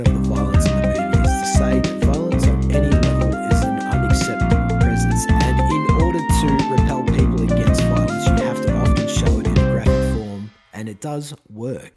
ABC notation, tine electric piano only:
X:1
M:4/4
L:1/16
Q:"Swing 16ths" 1/4=101
K:Cdor
V:1 name="Tine electric piano"
[G,CEG]6 [G,CEG]4- [G,CEG] [G,CEF]3 [G,CEA]2- | [G,CEA]2 [G,CEG]6 [G,CEG]6 [A,CDF]2- | [A,CDF]4- [A,CDF] z [A,CDG]4- [A,CDG] [A,CDG]3 [A,CDF]2- | [A,CDF]2 [D,A,CF]6 [A,CDG]6 [A,CDF]2 |
[G,CEG] z [G,CEG]2 z12 |]